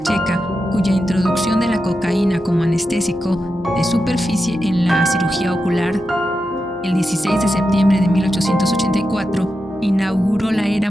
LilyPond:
<<
  \new Staff \with { instrumentName = "Grand piano" } { \time 9/8 \key bes \dorian \tempo 4. = 50 <f'' c''' f'''>4. <ees'' bes'' ees'''>2~ <ees'' bes'' ees'''>8 r8 | <des'' aes'' des'''>4. <g'' des''' g'''>4. <f'' c''' f'''>4. | <ees'' bes'' ees'''>4. <c'' g'' c'''>2~ <c'' g'' c'''>8 r8 | }
  \new Staff \with { instrumentName = "Grand piano" } { \time 9/8 \key bes \dorian f,,8 c,8 f8 c'8 f'8 aes'8 f'8 c'8 f8 | bes,,8 f,8 ees8 c'8 f'8 aes'8 f'8 c'8 ees8 | c,8 g,8 ees8 bes8 ees'8 g'8 ees'8 bes8 ees8 | }
>>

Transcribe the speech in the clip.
Checa, cuya introducción de la cocaína como anestésico de superficie en la cirugía ocular el 16 de septiembre de 1884 inauguró la era